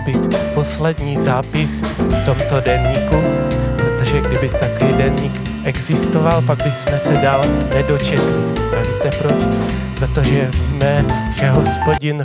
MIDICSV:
0, 0, Header, 1, 5, 480
1, 0, Start_track
1, 0, Tempo, 280899
1, 1659, Time_signature, 4, 2, 24, 8
1, 20468, End_track
2, 0, Start_track
2, 0, Title_t, "Grand piano"
2, 0, Program_c, 0, 0
2, 0, Note_on_c, 0, 81, 83
2, 194, Note_off_c, 0, 81, 0
2, 229, Note_on_c, 0, 53, 63
2, 231, Note_on_c, 0, 57, 54
2, 235, Note_on_c, 0, 59, 61
2, 242, Note_on_c, 0, 67, 62
2, 489, Note_off_c, 0, 53, 0
2, 490, Note_off_c, 0, 57, 0
2, 491, Note_off_c, 0, 59, 0
2, 495, Note_off_c, 0, 67, 0
2, 577, Note_on_c, 0, 74, 82
2, 1166, Note_off_c, 0, 74, 0
2, 1967, Note_on_c, 0, 52, 59
2, 1979, Note_on_c, 0, 57, 53
2, 1982, Note_on_c, 0, 60, 52
2, 1989, Note_on_c, 0, 67, 62
2, 2127, Note_off_c, 0, 52, 0
2, 2133, Note_off_c, 0, 57, 0
2, 2135, Note_off_c, 0, 60, 0
2, 2138, Note_off_c, 0, 67, 0
2, 3391, Note_on_c, 0, 53, 59
2, 3404, Note_on_c, 0, 57, 54
2, 3409, Note_on_c, 0, 59, 53
2, 3414, Note_on_c, 0, 67, 62
2, 3560, Note_off_c, 0, 53, 0
2, 3566, Note_off_c, 0, 57, 0
2, 3569, Note_off_c, 0, 59, 0
2, 3571, Note_off_c, 0, 67, 0
2, 3631, Note_on_c, 0, 76, 86
2, 4054, Note_off_c, 0, 76, 0
2, 4106, Note_on_c, 0, 74, 75
2, 4578, Note_off_c, 0, 74, 0
2, 4582, Note_on_c, 0, 77, 96
2, 4863, Note_on_c, 0, 76, 94
2, 4864, Note_off_c, 0, 77, 0
2, 5023, Note_off_c, 0, 76, 0
2, 5055, Note_on_c, 0, 74, 84
2, 5341, Note_off_c, 0, 74, 0
2, 5353, Note_on_c, 0, 72, 79
2, 5512, Note_on_c, 0, 50, 59
2, 5523, Note_on_c, 0, 58, 48
2, 5526, Note_on_c, 0, 60, 55
2, 5532, Note_on_c, 0, 64, 69
2, 6468, Note_on_c, 0, 70, 82
2, 6515, Note_off_c, 0, 72, 0
2, 6837, Note_off_c, 0, 50, 0
2, 6842, Note_off_c, 0, 58, 0
2, 6844, Note_off_c, 0, 60, 0
2, 6847, Note_off_c, 0, 64, 0
2, 6912, Note_off_c, 0, 70, 0
2, 6946, Note_on_c, 0, 69, 77
2, 7248, Note_off_c, 0, 69, 0
2, 7256, Note_on_c, 0, 71, 80
2, 7438, Note_off_c, 0, 71, 0
2, 7440, Note_on_c, 0, 72, 83
2, 7526, Note_off_c, 0, 72, 0
2, 7762, Note_on_c, 0, 74, 78
2, 8188, Note_off_c, 0, 74, 0
2, 8206, Note_on_c, 0, 53, 70
2, 8213, Note_on_c, 0, 57, 64
2, 8217, Note_on_c, 0, 59, 62
2, 8220, Note_on_c, 0, 67, 81
2, 8229, Note_on_c, 0, 76, 88
2, 8404, Note_off_c, 0, 76, 0
2, 8416, Note_on_c, 0, 77, 85
2, 8831, Note_off_c, 0, 53, 0
2, 8834, Note_off_c, 0, 57, 0
2, 8837, Note_off_c, 0, 59, 0
2, 8838, Note_off_c, 0, 67, 0
2, 8848, Note_off_c, 0, 77, 0
2, 10118, Note_on_c, 0, 53, 58
2, 10124, Note_on_c, 0, 57, 56
2, 10133, Note_on_c, 0, 59, 49
2, 10136, Note_on_c, 0, 67, 62
2, 10747, Note_off_c, 0, 53, 0
2, 10751, Note_off_c, 0, 57, 0
2, 10755, Note_off_c, 0, 59, 0
2, 10757, Note_off_c, 0, 67, 0
2, 11277, Note_on_c, 0, 76, 89
2, 11718, Note_off_c, 0, 76, 0
2, 11738, Note_on_c, 0, 74, 81
2, 12041, Note_on_c, 0, 50, 63
2, 12054, Note_on_c, 0, 58, 60
2, 12060, Note_on_c, 0, 60, 66
2, 12063, Note_on_c, 0, 64, 79
2, 12188, Note_off_c, 0, 74, 0
2, 12208, Note_off_c, 0, 50, 0
2, 12215, Note_off_c, 0, 58, 0
2, 12217, Note_off_c, 0, 60, 0
2, 12219, Note_off_c, 0, 64, 0
2, 12220, Note_on_c, 0, 77, 96
2, 12523, Note_on_c, 0, 76, 92
2, 12527, Note_off_c, 0, 77, 0
2, 12687, Note_on_c, 0, 74, 79
2, 12699, Note_on_c, 0, 50, 58
2, 12707, Note_on_c, 0, 58, 56
2, 12713, Note_off_c, 0, 76, 0
2, 12716, Note_on_c, 0, 60, 53
2, 12719, Note_on_c, 0, 62, 64
2, 12968, Note_off_c, 0, 50, 0
2, 12972, Note_off_c, 0, 58, 0
2, 12976, Note_off_c, 0, 60, 0
2, 12977, Note_off_c, 0, 62, 0
2, 13142, Note_off_c, 0, 74, 0
2, 13177, Note_on_c, 0, 72, 81
2, 13902, Note_off_c, 0, 72, 0
2, 13935, Note_on_c, 0, 70, 78
2, 13962, Note_on_c, 0, 52, 61
2, 13969, Note_on_c, 0, 58, 55
2, 13972, Note_on_c, 0, 61, 56
2, 13973, Note_on_c, 0, 67, 70
2, 14566, Note_off_c, 0, 70, 0
2, 14590, Note_off_c, 0, 52, 0
2, 14594, Note_off_c, 0, 58, 0
2, 14595, Note_off_c, 0, 61, 0
2, 14595, Note_off_c, 0, 67, 0
2, 14635, Note_on_c, 0, 69, 75
2, 14905, Note_off_c, 0, 69, 0
2, 14911, Note_on_c, 0, 71, 81
2, 15391, Note_on_c, 0, 74, 76
2, 15410, Note_off_c, 0, 71, 0
2, 15877, Note_on_c, 0, 76, 84
2, 15881, Note_on_c, 0, 53, 60
2, 15883, Note_on_c, 0, 57, 58
2, 15885, Note_on_c, 0, 59, 57
2, 15890, Note_off_c, 0, 74, 0
2, 15892, Note_on_c, 0, 67, 73
2, 16070, Note_off_c, 0, 76, 0
2, 16086, Note_on_c, 0, 77, 73
2, 16509, Note_off_c, 0, 53, 0
2, 16510, Note_off_c, 0, 57, 0
2, 16511, Note_off_c, 0, 59, 0
2, 16515, Note_off_c, 0, 67, 0
2, 16523, Note_off_c, 0, 77, 0
2, 17496, Note_on_c, 0, 50, 51
2, 17503, Note_on_c, 0, 57, 47
2, 17505, Note_on_c, 0, 59, 46
2, 17515, Note_on_c, 0, 66, 55
2, 17765, Note_off_c, 0, 50, 0
2, 17768, Note_off_c, 0, 57, 0
2, 17770, Note_off_c, 0, 59, 0
2, 17775, Note_off_c, 0, 66, 0
2, 18760, Note_on_c, 0, 48, 53
2, 18768, Note_on_c, 0, 55, 47
2, 18770, Note_on_c, 0, 57, 47
2, 18775, Note_on_c, 0, 64, 58
2, 18926, Note_off_c, 0, 48, 0
2, 18930, Note_off_c, 0, 55, 0
2, 18931, Note_off_c, 0, 57, 0
2, 18933, Note_off_c, 0, 64, 0
2, 18964, Note_on_c, 0, 81, 73
2, 19447, Note_off_c, 0, 81, 0
2, 19460, Note_on_c, 0, 76, 66
2, 19712, Note_on_c, 0, 48, 56
2, 19722, Note_on_c, 0, 57, 58
2, 19726, Note_on_c, 0, 55, 61
2, 19734, Note_on_c, 0, 64, 69
2, 19881, Note_off_c, 0, 48, 0
2, 19886, Note_off_c, 0, 57, 0
2, 19888, Note_off_c, 0, 55, 0
2, 19892, Note_off_c, 0, 64, 0
2, 19928, Note_on_c, 0, 79, 89
2, 19934, Note_off_c, 0, 76, 0
2, 20189, Note_off_c, 0, 79, 0
2, 20192, Note_on_c, 0, 81, 87
2, 20365, Note_off_c, 0, 81, 0
2, 20380, Note_on_c, 0, 79, 83
2, 20468, Note_off_c, 0, 79, 0
2, 20468, End_track
3, 0, Start_track
3, 0, Title_t, "Upright bass"
3, 0, Program_c, 1, 32
3, 0, Note_on_c, 1, 31, 69
3, 646, Note_off_c, 1, 31, 0
3, 695, Note_on_c, 1, 38, 78
3, 1417, Note_off_c, 1, 38, 0
3, 1674, Note_on_c, 1, 33, 68
3, 2579, Note_off_c, 1, 33, 0
3, 2611, Note_on_c, 1, 38, 74
3, 3211, Note_off_c, 1, 38, 0
3, 3244, Note_on_c, 1, 36, 57
3, 3378, Note_off_c, 1, 36, 0
3, 3389, Note_on_c, 1, 30, 58
3, 3552, Note_off_c, 1, 30, 0
3, 3592, Note_on_c, 1, 31, 70
3, 4052, Note_off_c, 1, 31, 0
3, 4071, Note_on_c, 1, 33, 77
3, 4532, Note_off_c, 1, 33, 0
3, 4546, Note_on_c, 1, 35, 79
3, 5009, Note_off_c, 1, 35, 0
3, 5029, Note_on_c, 1, 37, 81
3, 5475, Note_off_c, 1, 37, 0
3, 5485, Note_on_c, 1, 36, 73
3, 5959, Note_off_c, 1, 36, 0
3, 5990, Note_on_c, 1, 35, 72
3, 6452, Note_off_c, 1, 35, 0
3, 6463, Note_on_c, 1, 34, 77
3, 6929, Note_off_c, 1, 34, 0
3, 6945, Note_on_c, 1, 36, 84
3, 7410, Note_off_c, 1, 36, 0
3, 7425, Note_on_c, 1, 31, 74
3, 7881, Note_off_c, 1, 31, 0
3, 7891, Note_on_c, 1, 33, 77
3, 8358, Note_off_c, 1, 33, 0
3, 8369, Note_on_c, 1, 35, 78
3, 8650, Note_off_c, 1, 35, 0
3, 8848, Note_on_c, 1, 36, 80
3, 9309, Note_off_c, 1, 36, 0
3, 9319, Note_on_c, 1, 38, 71
3, 9797, Note_off_c, 1, 38, 0
3, 9810, Note_on_c, 1, 41, 68
3, 10279, Note_off_c, 1, 41, 0
3, 10289, Note_on_c, 1, 43, 69
3, 10763, Note_off_c, 1, 43, 0
3, 10774, Note_on_c, 1, 47, 82
3, 11246, Note_off_c, 1, 47, 0
3, 11264, Note_on_c, 1, 48, 69
3, 11731, Note_off_c, 1, 48, 0
3, 11740, Note_on_c, 1, 41, 75
3, 12209, Note_off_c, 1, 41, 0
3, 12221, Note_on_c, 1, 43, 70
3, 12385, Note_off_c, 1, 43, 0
3, 12385, Note_on_c, 1, 40, 48
3, 12526, Note_off_c, 1, 40, 0
3, 12536, Note_on_c, 1, 36, 55
3, 12690, Note_off_c, 1, 36, 0
3, 12700, Note_on_c, 1, 36, 79
3, 13169, Note_off_c, 1, 36, 0
3, 13182, Note_on_c, 1, 37, 67
3, 13650, Note_off_c, 1, 37, 0
3, 13662, Note_on_c, 1, 36, 78
3, 14130, Note_off_c, 1, 36, 0
3, 14151, Note_on_c, 1, 34, 73
3, 14609, Note_off_c, 1, 34, 0
3, 14620, Note_on_c, 1, 33, 83
3, 15089, Note_off_c, 1, 33, 0
3, 15107, Note_on_c, 1, 31, 72
3, 15381, Note_off_c, 1, 31, 0
3, 15587, Note_on_c, 1, 31, 73
3, 16052, Note_off_c, 1, 31, 0
3, 16069, Note_on_c, 1, 33, 78
3, 16533, Note_off_c, 1, 33, 0
3, 16549, Note_on_c, 1, 36, 77
3, 17013, Note_off_c, 1, 36, 0
3, 17030, Note_on_c, 1, 35, 70
3, 17493, Note_off_c, 1, 35, 0
3, 17501, Note_on_c, 1, 42, 69
3, 17968, Note_off_c, 1, 42, 0
3, 17997, Note_on_c, 1, 40, 78
3, 18165, Note_off_c, 1, 40, 0
3, 18165, Note_on_c, 1, 38, 48
3, 18290, Note_off_c, 1, 38, 0
3, 18300, Note_on_c, 1, 35, 53
3, 18451, Note_off_c, 1, 35, 0
3, 18463, Note_on_c, 1, 44, 80
3, 18928, Note_off_c, 1, 44, 0
3, 18953, Note_on_c, 1, 45, 77
3, 19413, Note_off_c, 1, 45, 0
3, 19423, Note_on_c, 1, 43, 76
3, 19887, Note_off_c, 1, 43, 0
3, 19912, Note_on_c, 1, 40, 75
3, 20371, Note_off_c, 1, 40, 0
3, 20391, Note_on_c, 1, 36, 86
3, 20468, Note_off_c, 1, 36, 0
3, 20468, End_track
4, 0, Start_track
4, 0, Title_t, "Muted upright bass strokes"
4, 1475, Note_on_c, 9, 29, 34
4, 1646, Note_off_c, 9, 29, 0
4, 8667, Note_on_c, 9, 29, 35
4, 8838, Note_off_c, 9, 29, 0
4, 15400, Note_on_c, 9, 29, 38
4, 15571, Note_off_c, 9, 29, 0
4, 20468, End_track
5, 0, Start_track
5, 0, Title_t, "Drums"
5, 225, Note_on_c, 9, 42, 46
5, 396, Note_off_c, 9, 42, 0
5, 532, Note_on_c, 9, 51, 65
5, 537, Note_on_c, 9, 38, 72
5, 703, Note_off_c, 9, 51, 0
5, 708, Note_off_c, 9, 38, 0
5, 1194, Note_on_c, 9, 42, 51
5, 1365, Note_off_c, 9, 42, 0
5, 1671, Note_on_c, 9, 36, 29
5, 1671, Note_on_c, 9, 46, 43
5, 1841, Note_off_c, 9, 46, 0
5, 1842, Note_off_c, 9, 36, 0
5, 2143, Note_on_c, 9, 42, 44
5, 2314, Note_off_c, 9, 42, 0
5, 2439, Note_on_c, 9, 46, 34
5, 2610, Note_off_c, 9, 46, 0
5, 2624, Note_on_c, 9, 38, 45
5, 2795, Note_off_c, 9, 38, 0
5, 3113, Note_on_c, 9, 38, 65
5, 3284, Note_off_c, 9, 38, 0
5, 3413, Note_on_c, 9, 43, 65
5, 3584, Note_off_c, 9, 43, 0
5, 3593, Note_on_c, 9, 36, 63
5, 3599, Note_on_c, 9, 49, 59
5, 3764, Note_off_c, 9, 36, 0
5, 3770, Note_off_c, 9, 49, 0
5, 4072, Note_on_c, 9, 36, 22
5, 4079, Note_on_c, 9, 44, 54
5, 4079, Note_on_c, 9, 51, 61
5, 4243, Note_off_c, 9, 36, 0
5, 4250, Note_off_c, 9, 44, 0
5, 4250, Note_off_c, 9, 51, 0
5, 4370, Note_on_c, 9, 51, 42
5, 4537, Note_off_c, 9, 51, 0
5, 4537, Note_on_c, 9, 51, 50
5, 4547, Note_on_c, 9, 36, 19
5, 4708, Note_off_c, 9, 51, 0
5, 4718, Note_off_c, 9, 36, 0
5, 5028, Note_on_c, 9, 44, 57
5, 5028, Note_on_c, 9, 51, 57
5, 5031, Note_on_c, 9, 36, 17
5, 5199, Note_off_c, 9, 44, 0
5, 5199, Note_off_c, 9, 51, 0
5, 5202, Note_off_c, 9, 36, 0
5, 5326, Note_on_c, 9, 36, 77
5, 5329, Note_on_c, 9, 51, 68
5, 5497, Note_off_c, 9, 36, 0
5, 5500, Note_off_c, 9, 51, 0
5, 5992, Note_on_c, 9, 36, 19
5, 5994, Note_on_c, 9, 44, 50
5, 5994, Note_on_c, 9, 51, 55
5, 6163, Note_off_c, 9, 36, 0
5, 6165, Note_off_c, 9, 44, 0
5, 6165, Note_off_c, 9, 51, 0
5, 6467, Note_on_c, 9, 51, 47
5, 6472, Note_on_c, 9, 36, 21
5, 6638, Note_off_c, 9, 51, 0
5, 6642, Note_off_c, 9, 36, 0
5, 6947, Note_on_c, 9, 44, 52
5, 6947, Note_on_c, 9, 51, 56
5, 6952, Note_on_c, 9, 36, 22
5, 7118, Note_off_c, 9, 44, 0
5, 7118, Note_off_c, 9, 51, 0
5, 7122, Note_off_c, 9, 36, 0
5, 7244, Note_on_c, 9, 51, 40
5, 7415, Note_off_c, 9, 51, 0
5, 7424, Note_on_c, 9, 51, 51
5, 7426, Note_on_c, 9, 36, 20
5, 7594, Note_off_c, 9, 51, 0
5, 7597, Note_off_c, 9, 36, 0
5, 7719, Note_on_c, 9, 36, 51
5, 7890, Note_off_c, 9, 36, 0
5, 7899, Note_on_c, 9, 44, 55
5, 7899, Note_on_c, 9, 51, 53
5, 7900, Note_on_c, 9, 36, 17
5, 8070, Note_off_c, 9, 44, 0
5, 8070, Note_off_c, 9, 51, 0
5, 8071, Note_off_c, 9, 36, 0
5, 8198, Note_on_c, 9, 51, 44
5, 8369, Note_off_c, 9, 51, 0
5, 8374, Note_on_c, 9, 51, 54
5, 8377, Note_on_c, 9, 36, 23
5, 8545, Note_off_c, 9, 51, 0
5, 8548, Note_off_c, 9, 36, 0
5, 8668, Note_on_c, 9, 36, 43
5, 8839, Note_off_c, 9, 36, 0
5, 8839, Note_on_c, 9, 44, 47
5, 8839, Note_on_c, 9, 51, 58
5, 8852, Note_on_c, 9, 36, 19
5, 9010, Note_off_c, 9, 44, 0
5, 9010, Note_off_c, 9, 51, 0
5, 9023, Note_off_c, 9, 36, 0
5, 9138, Note_on_c, 9, 51, 42
5, 9309, Note_off_c, 9, 51, 0
5, 9320, Note_on_c, 9, 51, 53
5, 9329, Note_on_c, 9, 36, 19
5, 9491, Note_off_c, 9, 51, 0
5, 9500, Note_off_c, 9, 36, 0
5, 9814, Note_on_c, 9, 44, 55
5, 9814, Note_on_c, 9, 51, 57
5, 9815, Note_on_c, 9, 36, 24
5, 9985, Note_off_c, 9, 44, 0
5, 9985, Note_off_c, 9, 51, 0
5, 9986, Note_off_c, 9, 36, 0
5, 10105, Note_on_c, 9, 51, 45
5, 10276, Note_off_c, 9, 51, 0
5, 10297, Note_on_c, 9, 36, 18
5, 10297, Note_on_c, 9, 51, 58
5, 10468, Note_off_c, 9, 36, 0
5, 10468, Note_off_c, 9, 51, 0
5, 10780, Note_on_c, 9, 44, 48
5, 10780, Note_on_c, 9, 51, 58
5, 10781, Note_on_c, 9, 36, 18
5, 10951, Note_off_c, 9, 44, 0
5, 10951, Note_off_c, 9, 51, 0
5, 10952, Note_off_c, 9, 36, 0
5, 11265, Note_on_c, 9, 36, 23
5, 11267, Note_on_c, 9, 51, 54
5, 11436, Note_off_c, 9, 36, 0
5, 11438, Note_off_c, 9, 51, 0
5, 11737, Note_on_c, 9, 44, 49
5, 11737, Note_on_c, 9, 51, 62
5, 11743, Note_on_c, 9, 36, 16
5, 11908, Note_off_c, 9, 44, 0
5, 11908, Note_off_c, 9, 51, 0
5, 11914, Note_off_c, 9, 36, 0
5, 12217, Note_on_c, 9, 51, 49
5, 12224, Note_on_c, 9, 36, 23
5, 12388, Note_off_c, 9, 51, 0
5, 12395, Note_off_c, 9, 36, 0
5, 12692, Note_on_c, 9, 44, 51
5, 12692, Note_on_c, 9, 51, 65
5, 12705, Note_on_c, 9, 36, 23
5, 12863, Note_off_c, 9, 44, 0
5, 12863, Note_off_c, 9, 51, 0
5, 12875, Note_off_c, 9, 36, 0
5, 12997, Note_on_c, 9, 51, 41
5, 13168, Note_off_c, 9, 51, 0
5, 13188, Note_on_c, 9, 36, 22
5, 13189, Note_on_c, 9, 51, 55
5, 13359, Note_off_c, 9, 36, 0
5, 13360, Note_off_c, 9, 51, 0
5, 13660, Note_on_c, 9, 44, 54
5, 13660, Note_on_c, 9, 51, 62
5, 13663, Note_on_c, 9, 36, 18
5, 13831, Note_off_c, 9, 44, 0
5, 13831, Note_off_c, 9, 51, 0
5, 13833, Note_off_c, 9, 36, 0
5, 13960, Note_on_c, 9, 51, 59
5, 13965, Note_on_c, 9, 38, 72
5, 14131, Note_off_c, 9, 51, 0
5, 14136, Note_off_c, 9, 38, 0
5, 14624, Note_on_c, 9, 36, 18
5, 14627, Note_on_c, 9, 44, 52
5, 14627, Note_on_c, 9, 51, 66
5, 14795, Note_off_c, 9, 36, 0
5, 14798, Note_off_c, 9, 44, 0
5, 14798, Note_off_c, 9, 51, 0
5, 15106, Note_on_c, 9, 36, 18
5, 15107, Note_on_c, 9, 51, 55
5, 15277, Note_off_c, 9, 36, 0
5, 15278, Note_off_c, 9, 51, 0
5, 15580, Note_on_c, 9, 44, 57
5, 15580, Note_on_c, 9, 51, 66
5, 15584, Note_on_c, 9, 36, 17
5, 15751, Note_off_c, 9, 44, 0
5, 15751, Note_off_c, 9, 51, 0
5, 15755, Note_off_c, 9, 36, 0
5, 15872, Note_on_c, 9, 51, 59
5, 16043, Note_off_c, 9, 51, 0
5, 16067, Note_on_c, 9, 36, 23
5, 16234, Note_on_c, 9, 38, 24
5, 16238, Note_off_c, 9, 36, 0
5, 16393, Note_off_c, 9, 38, 0
5, 16393, Note_on_c, 9, 38, 41
5, 16551, Note_on_c, 9, 44, 51
5, 16551, Note_on_c, 9, 51, 65
5, 16552, Note_on_c, 9, 36, 24
5, 16564, Note_off_c, 9, 38, 0
5, 16722, Note_off_c, 9, 44, 0
5, 16722, Note_off_c, 9, 51, 0
5, 16723, Note_off_c, 9, 36, 0
5, 17029, Note_on_c, 9, 51, 57
5, 17030, Note_on_c, 9, 36, 17
5, 17200, Note_off_c, 9, 51, 0
5, 17201, Note_off_c, 9, 36, 0
5, 17493, Note_on_c, 9, 44, 53
5, 17493, Note_on_c, 9, 51, 59
5, 17508, Note_on_c, 9, 36, 16
5, 17664, Note_off_c, 9, 44, 0
5, 17664, Note_off_c, 9, 51, 0
5, 17678, Note_off_c, 9, 36, 0
5, 17985, Note_on_c, 9, 51, 54
5, 17994, Note_on_c, 9, 36, 23
5, 18156, Note_off_c, 9, 51, 0
5, 18165, Note_off_c, 9, 36, 0
5, 18465, Note_on_c, 9, 44, 58
5, 18465, Note_on_c, 9, 51, 54
5, 18472, Note_on_c, 9, 36, 23
5, 18636, Note_off_c, 9, 44, 0
5, 18636, Note_off_c, 9, 51, 0
5, 18643, Note_off_c, 9, 36, 0
5, 18764, Note_on_c, 9, 51, 45
5, 18768, Note_on_c, 9, 36, 50
5, 18935, Note_off_c, 9, 51, 0
5, 18938, Note_off_c, 9, 36, 0
5, 18947, Note_on_c, 9, 51, 53
5, 18951, Note_on_c, 9, 36, 23
5, 18952, Note_on_c, 9, 38, 36
5, 19118, Note_off_c, 9, 51, 0
5, 19122, Note_off_c, 9, 36, 0
5, 19123, Note_off_c, 9, 38, 0
5, 19247, Note_on_c, 9, 36, 51
5, 19418, Note_off_c, 9, 36, 0
5, 19432, Note_on_c, 9, 44, 53
5, 19432, Note_on_c, 9, 51, 60
5, 19435, Note_on_c, 9, 36, 19
5, 19603, Note_off_c, 9, 44, 0
5, 19603, Note_off_c, 9, 51, 0
5, 19606, Note_off_c, 9, 36, 0
5, 19730, Note_on_c, 9, 36, 45
5, 19734, Note_on_c, 9, 51, 39
5, 19901, Note_off_c, 9, 36, 0
5, 19905, Note_off_c, 9, 51, 0
5, 19918, Note_on_c, 9, 36, 21
5, 19918, Note_on_c, 9, 51, 58
5, 20089, Note_off_c, 9, 36, 0
5, 20089, Note_off_c, 9, 51, 0
5, 20393, Note_on_c, 9, 36, 18
5, 20396, Note_on_c, 9, 44, 63
5, 20396, Note_on_c, 9, 51, 70
5, 20468, Note_off_c, 9, 36, 0
5, 20468, Note_off_c, 9, 44, 0
5, 20468, Note_off_c, 9, 51, 0
5, 20468, End_track
0, 0, End_of_file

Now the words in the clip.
být poslední zápis v tomto denníku, protože kdyby takový denník existoval, pak bychom se dál nedočetli. A víte proč? Protože víme, že hospodin